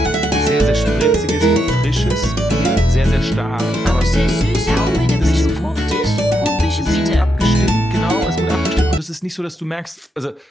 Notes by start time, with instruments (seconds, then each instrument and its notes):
0.05 upright bass D2, steel-string acoustic guitar D3 F#5
0.14 steel-string acoustic guitar E5
0.23 steel-string acoustic guitar F#5
0.32 steel-string acoustic guitar D3 A3 D4 F#4 G#5
0.47 steel-string acoustic guitar E5
0.60 upright bass A1, steel-string acoustic guitar A2 D5
0.74 steel-string acoustic guitar C#5
0.86 steel-string acoustic guitar D3 A3 D4 F#4 B4
1.01 steel-string acoustic guitar A#4
1.14 upright bass E2, steel-string acoustic guitar E2 G#4
1.29 steel-string acoustic guitar A4
1.40 steel-string acoustic guitar E3 G#3 B3 E4 A#4
1.54 steel-string acoustic guitar B3 E4 C#5
1.68 upright bass B1, steel-string acoustic guitar F#2 B4
1.83 steel-string acoustic guitar E4
1.96 steel-string acoustic guitar G#2 G#4
2.10 steel-string acoustic guitar B4
2.22 upright bass A1, steel-string acoustic guitar A2 C#5
2.37 steel-string acoustic guitar D5
2.50 steel-string acoustic guitar E3 A3 C#4 E4 E5
2.65 steel-string acoustic guitar F5
2.76 upright bass E1, steel-string acoustic guitar E2 E5
3.04 steel-string acoustic guitar E3 A3 C#4 E4
3.31 upright bass A1, steel-string acoustic guitar A2
3.58 steel-string acoustic guitar E3 A3 C#4 E4 D5
3.74 steel-string acoustic guitar C5
3.85 upright bass E1, steel-string acoustic guitar E2 C#5
4.01 steel-string acoustic guitar B4
4.13 steel-string acoustic guitar E3 A3 C#4 E4 A4
4.29 steel-string acoustic guitar G#4
4.40 upright bass A1, steel-string acoustic guitar A2 A4
4.55 steel-string acoustic guitar G#4
4.67 upright bass A1, steel-string acoustic guitar E3 A3 C#4 E4 A4
4.77 steel-string acoustic guitar B4
4.87 steel-string acoustic guitar F#4
4.95 upright bass B1, steel-string acoustic guitar E2 E4
5.09 steel-string acoustic guitar A4
5.21 upright bass C#2, steel-string acoustic guitar E3 A3 C#4 E4
5.36 steel-string acoustic guitar C#4 E4
5.49 upright bass D2, steel-string acoustic guitar D3
5.75 steel-string acoustic guitar D3 A3 D4 F#4
5.89 steel-string acoustic guitar D4 F#4 B4
6.04 upright bass A1, steel-string acoustic guitar G#2 A4
6.18 steel-string acoustic guitar D5
6.31 steel-string acoustic guitar F#2 F#5
6.46 steel-string acoustic guitar A5
6.58 upright bass E2, steel-string acoustic guitar E2 G#5
6.85 upright bass D2, steel-string acoustic guitar E3 G#3 B3 E4
7.13 upright bass C#2, steel-string acoustic guitar B2
7.40 upright bass B1, steel-string acoustic guitar E3 G#3 B3 E4 B5
7.55 steel-string acoustic guitar G#5
7.67 upright bass A1, steel-string acoustic guitar A2 A5
7.94 steel-string acoustic guitar E3 A3 C#4 E4
8.09 steel-string acoustic guitar C#4 E4 F#5
8.22 steel-string acoustic guitar E2 E5, upright bass E2
8.37 steel-string acoustic guitar A4
8.49 steel-string acoustic guitar E3 A3 C#4 E4 C#5
8.65 steel-string acoustic guitar E5
8.77 upright bass D2, steel-string acoustic guitar D3 F#5
8.93 steel-string acoustic guitar E5